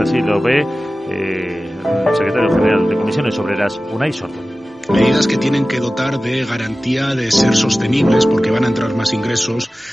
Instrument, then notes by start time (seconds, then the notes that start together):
upright piano
Already playing: E3 B3 C4 D4 G4
1.85 B4 E5
2.06 A4 D5
2.37 E4 B4
2.48 F3 A3
2.54 C4 D4
2.60 A4
4.89 G3 A3
4.95 C4 E4
5.01 A4
7.33 G3 A3 C4
7.37 E4 G4
8.00 F3 A3
8.06 C4 D4
8.12 A4